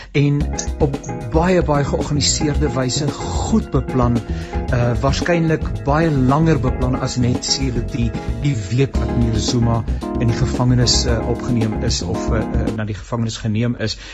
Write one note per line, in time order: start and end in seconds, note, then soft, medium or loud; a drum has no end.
0.40 0.53 C#2 loud
0.40 4.64 F3 medium
0.40 4.64 B3 medium
0.40 2.52 D#4 medium
0.40 muted clean electric guitar stroke soft
0.40 kick loud
0.40 closed hi-hat medium
0.53 0.66 F3 medium
0.53 0.66 B3 medium
0.53 0.66 D#4 medium
0.53 0.67 G#4 medium
0.53 snare soft
0.67 muted clean electric guitar stroke soft
0.67 muted fingered electric bass stroke soft
0.67 kick medium
0.67 closed hi-hat medium
0.80 0.93 C#3 medium
0.80 muted clean electric guitar stroke soft
0.80 kick medium
0.80 snare soft
0.93 muted clean electric guitar stroke soft
0.93 snare loud
0.93 closed hi-hat medium
1.09 1.21 F3 medium
1.09 1.21 B3 medium
1.09 1.22 D#4 medium
1.09 1.22 G#4 medium
1.21 muted fingered electric bass stroke soft
1.21 muted clean electric guitar stroke soft
1.21 closed hi-hat medium
1.34 1.46 C#2 medium
1.34 muted clean electric guitar stroke soft
1.34 kick medium
1.34 snare soft
1.47 closed hi-hat medium
1.61 muted clean electric guitar stroke soft
1.61 kick medium
1.74 1.95 F3 medium
1.74 1.89 B3 medium
1.74 1.88 D#4 medium
1.74 1.88 G#4 loud
1.74 muted fingered electric bass stroke soft
1.74 closed hi-hat medium
1.87 2.00 C#2 medium
1.87 muted clean electric guitar stroke soft
2.01 muted clean electric guitar stroke soft
2.01 snare loud
2.01 closed hi-hat medium
2.15 2.27 F2 medium
2.15 muted clean electric guitar stroke soft
2.27 2.40 B1 medium
2.27 snare soft
2.27 closed hi-hat medium
2.41 2.53 C2 medium
2.41 2.53 F3 medium
2.41 2.53 B3 medium
2.41 2.54 D#4 medium
2.41 2.55 G#4 medium
2.41 kick medium
2.54 2.66 C#2 loud
2.54 4.66 F4 medium
2.54 muted clean electric guitar stroke soft
2.54 kick loud
2.54 closed hi-hat medium
2.66 2.79 F3 medium
2.66 2.80 B3 medium
2.66 2.81 D#4 medium
2.66 2.80 G#4 medium
2.66 snare soft
2.80 muted clean electric guitar stroke soft
2.80 muted fingered electric bass stroke soft
2.80 closed hi-hat medium
2.94 3.07 C#3 medium
2.94 muted clean electric guitar stroke soft
2.94 snare soft
3.06 muted clean electric guitar stroke soft
3.06 snare loud
3.06 closed hi-hat medium
3.20 3.32 F3 medium
3.20 3.33 B3 medium
3.20 3.33 D#4 medium
3.20 3.34 G#4 medium
3.33 muted clean electric guitar stroke soft
3.33 muted fingered electric bass stroke soft
3.33 kick medium
3.33 closed hi-hat medium
3.47 3.61 C#2 medium
3.47 muted clean electric guitar stroke medium
3.47 snare soft
3.62 closed hi-hat medium
3.74 muted clean electric guitar stroke soft
3.74 kick medium
3.88 4.08 F3 medium
3.88 4.00 B3 medium
3.88 3.99 D#4 medium
3.88 3.99 G#4 loud
3.88 muted fingered electric bass stroke soft
3.88 closed hi-hat medium
4.00 4.14 F2 medium
4.00 muted clean electric guitar stroke soft
4.00 kick medium
4.14 muted clean electric guitar stroke soft
4.14 muted fingered electric bass stroke soft
4.14 snare loud
4.14 closed hi-hat medium
4.27 4.41 E2 medium
4.27 muted clean electric guitar stroke soft
4.27 kick medium
4.41 snare soft
4.41 closed hi-hat medium
4.53 4.67 F1 medium
4.53 4.67 F3 medium
4.53 4.67 B3 medium
4.53 4.68 D#4 medium
4.53 4.67 G#4 medium
4.53 kick medium
4.68 4.80 F#1 loud
4.68 8.91 G#3 medium
4.68 8.91 A#3 medium
4.68 8.91 E4 medium
4.68 muted clean electric guitar stroke soft
4.68 kick loud
4.68 closed hi-hat medium
4.68 muted conga soft
4.68 low conga medium
4.80 4.93 E3 medium
4.80 4.94 A#3 medium
4.80 4.94 C#4 medium
4.80 4.95 G#4 medium
4.80 snare soft
4.80 muted conga soft
4.80 high conga medium
4.94 muted clean electric guitar stroke soft
4.94 muted fingered electric bass stroke soft
4.94 kick medium
4.94 closed hi-hat medium
5.07 5.20 F#2 medium
5.07 muted clean electric guitar stroke soft
5.07 kick medium
5.07 snare soft
5.07 high conga medium
5.20 muted clean electric guitar stroke soft
5.20 snare loud
5.20 closed hi-hat medium
5.33 5.46 E3 medium
5.33 5.47 A#3 medium
5.33 5.48 C#4 medium
5.33 5.47 G#4 medium
5.33 muted conga soft
5.47 muted clean electric guitar stroke soft
5.47 muted fingered electric bass stroke soft
5.47 closed hi-hat medium
5.47 high conga soft
5.47 low conga medium
5.60 5.74 F#1 medium
5.60 muted clean electric guitar stroke soft
5.60 kick medium
5.60 snare soft
5.60 high conga medium
5.74 muted clean electric guitar stroke soft
5.74 closed hi-hat medium
5.88 kick medium
6.00 6.16 E3 medium
6.00 6.14 A#3 medium
6.00 6.14 C#4 medium
6.00 6.13 G#4 medium
6.00 muted fingered electric bass stroke soft
6.00 open hi-hat medium
6.15 6.27 F#1 medium
6.15 muted clean electric guitar stroke soft
6.15 high conga medium
6.28 muted clean electric guitar stroke soft
6.28 snare medium
6.28 closed hi-hat medium
6.28 muted conga soft
6.41 6.54 A#1 medium
6.41 muted clean electric guitar stroke soft
6.41 muted conga soft
6.41 high conga medium
6.55 6.68 E1 medium
6.55 snare soft
6.55 closed hi-hat medium
6.55 low conga medium
6.67 6.82 F1 medium
6.67 6.80 E3 medium
6.67 6.81 A#3 medium
6.67 6.81 C#4 medium
6.67 6.82 G#4 medium
6.67 kick medium
6.82 6.94 F#1 loud
6.82 muted clean electric guitar stroke soft
6.82 kick loud
6.82 closed hi-hat medium
6.82 muted conga soft
6.82 low conga medium
6.94 7.08 E3 medium
6.94 7.07 A#3 medium
6.94 7.08 C#4 medium
6.94 7.09 G#4 medium
6.94 snare soft
6.94 high conga medium
7.08 muted clean electric guitar stroke soft
7.08 muted fingered electric bass stroke soft
7.08 closed hi-hat medium
7.21 7.33 F#2 medium
7.21 muted clean electric guitar stroke soft
7.21 snare soft
7.21 high conga medium
7.34 muted clean electric guitar stroke soft
7.34 snare loud
7.34 closed hi-hat medium
7.48 7.61 E3 medium
7.48 7.61 A#3 medium
7.48 7.62 C#4 medium
7.48 7.62 G#4 medium
7.60 muted fingered electric bass stroke soft
7.60 muted clean electric guitar stroke soft
7.60 kick medium
7.60 closed hi-hat medium
7.60 high conga medium
7.60 low conga medium
7.74 7.87 F#1 medium
7.74 muted clean electric guitar stroke soft
7.74 snare soft
7.74 high conga medium
7.88 closed hi-hat medium
7.88 muted conga soft
8.02 muted clean electric guitar stroke soft
8.02 kick medium
8.02 muted conga soft
8.14 8.35 E3 medium
8.14 8.29 A#3 medium
8.14 8.28 C#4 medium
8.14 8.28 G#4 medium
8.14 muted fingered electric bass stroke soft
8.14 open hi-hat medium
8.28 8.40 A#1 medium
8.28 muted clean electric guitar stroke soft
8.28 kick medium
8.28 high conga medium
8.94 9.19 C#2 loud
8.94 9.75 G#3 medium
8.94 9.75 B3 medium
8.94 9.75 D#4 medium
8.94 9.76 F4 medium
8.94 muted clean electric guitar stroke soft
8.94 kick loud
8.94 crash medium
8.94 muted conga soft
9.08 9.20 F3 medium
9.08 9.21 B3 medium
9.08 9.21 D#4 medium
9.08 9.22 G#4 medium
9.08 snare soft
9.08 muted conga soft
9.08 high conga medium
9.21 muted clean electric guitar stroke soft
9.21 kick medium
9.21 closed hi-hat medium
9.35 muted clean electric guitar stroke soft
9.35 muted fingered electric bass stroke soft
9.35 kick loud
9.35 snare soft
9.35 closed hi-hat medium
9.35 high conga medium
9.48 muted fingered electric bass stroke soft
9.48 muted clean electric guitar stroke soft
9.48 snare loud
9.48 closed hi-hat medium
9.48 muted conga soft
9.62 9.73 C#2 medium
9.62 9.75 F3 medium
9.62 9.75 B3 medium
9.62 9.76 D#4 medium
9.62 9.76 G#4 medium
9.62 muted conga soft
9.74 muted clean electric guitar stroke soft
9.74 closed hi-hat medium
9.74 high conga medium
9.74 low conga medium
9.87 10.00 B1 medium
9.87 muted clean electric guitar stroke soft
9.87 kick medium
9.87 snare soft
9.87 high conga medium
10.01 10.62 G#3 medium
10.01 10.62 B3 medium
10.01 10.62 D#4 medium
10.01 10.62 F4 medium
10.01 closed hi-hat medium
10.01 muted conga soft
10.15 10.27 B1 medium
10.15 muted clean electric guitar stroke soft
10.15 kick medium
10.28 10.48 F3 medium
10.28 10.41 B3 medium
10.28 10.41 D#4 medium
10.28 10.40 G#4 medium
10.28 closed hi-hat medium
10.41 10.53 C#2 medium
10.41 muted clean electric guitar stroke soft
10.41 high conga medium
10.54 muted clean electric guitar stroke soft
10.54 snare medium
10.54 closed hi-hat medium
10.54 muted conga soft
10.68 10.80 B1 medium
10.68 muted clean electric guitar stroke soft
10.68 high conga medium
10.81 10.93 B1 medium
10.81 11.01 G#3 medium
10.81 11.01 B3 medium
10.81 11.02 D#4 medium
10.81 11.02 F4 medium
10.81 snare soft
10.81 open hi-hat medium
10.81 low conga medium
10.94 11.06 C2 medium
10.94 11.06 F3 medium
10.94 11.07 B3 medium
10.94 11.08 D#4 medium
10.94 11.08 G#4 medium
10.94 kick medium
10.94 closed hi-hat medium
11.07 11.31 C#2 loud
11.07 11.88 G#3 medium
11.07 11.88 B3 medium
11.07 11.88 D#4 medium
11.07 11.88 F4 medium
11.07 muted clean electric guitar stroke soft
11.07 kick loud
11.07 closed hi-hat medium
11.07 muted conga soft
11.20 11.33 F3 medium
11.20 11.34 B3 medium
11.20 11.35 D#4 medium
11.20 11.34 G#4 medium
11.20 snare soft
11.20 high conga medium
11.34 muted clean electric guitar stroke soft
11.34 closed hi-hat medium
11.47 muted clean electric guitar stroke soft
11.47 muted fingered electric bass stroke soft
11.47 snare soft
11.47 closed hi-hat medium
11.47 high conga medium
11.60 muted clean electric guitar stroke soft
11.60 muted fingered electric bass stroke soft
11.60 snare loud
11.60 closed hi-hat loud
11.60 muted conga soft
11.72 11.86 C#2 medium
11.72 11.85 F3 medium
11.72 11.85 B3 medium
11.72 11.86 D#4 medium
11.72 11.86 G#4 medium
11.72 muted conga soft
11.86 muted clean electric guitar stroke soft
11.86 kick medium
11.86 closed hi-hat medium
11.86 high conga medium
11.86 low conga medium
12.00 12.13 F2 medium
12.00 muted clean electric guitar stroke soft
12.00 snare soft
12.00 high conga medium
12.14 12.74 G#3 medium
12.14 12.74 B3 medium
12.14 12.74 D#4 medium
12.14 12.74 F4 loud
12.14 muted clean electric guitar stroke soft
12.14 muted fingered electric bass stroke soft
12.14 closed hi-hat medium
12.14 muted conga soft
12.26 12.39 C#2 medium
12.26 muted clean electric guitar stroke soft
12.26 kick medium
12.39 12.60 F3 medium
12.39 12.53 B3 medium
12.39 12.53 D#4 loud
12.39 12.52 G#4 loud
12.39 closed hi-hat medium
12.53 12.66 C#2 loud
12.53 muted clean electric guitar stroke soft
12.53 kick medium
12.53 high conga medium
12.67 12.76 A#4 medium
12.67 muted clean electric guitar stroke soft
12.67 snare loud
12.67 closed hi-hat medium